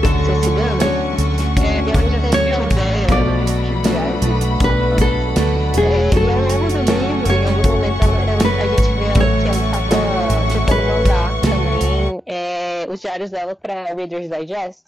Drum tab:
HH |x-x-x-xxx-x-x-x-|x-x-x-xxx-x-x-x-|x-xxx-x-x-x-x-x-|x-xxx-xxx-x-x-x-|
SD |----o--o----o---|----o-------o---|----o--o----o---|----o--o----o---|
BD |o-------o-o---o-|o-------o-o-----|o-------o-o---o-|o-------o-o-----|